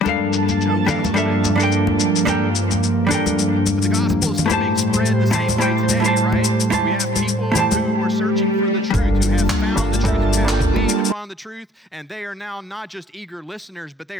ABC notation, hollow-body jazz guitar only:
X:1
M:4/4
L:1/16
Q:"Swing 16ths" 1/4=108
K:Gdor
V:1 name="Hollow-body jazz guitar"
[G,DABf]6 [G,DABf] z [G,DABe]3 [G,DABg]4- [G,DABg] | [G,DABg] z4 z [G,DABg]8- [G,DABg]2 | [A,EGca]6 [A,EGca] z [A,EGcg]3 [A,EGca]4- [A,EGca] | [A,EGca] z4 z [A,EGca]8- [A,EGca]2 |
[G,DABf]6 [G,DABf] z [G,DABe]3 [G,DABg]4- [G,DABg] |]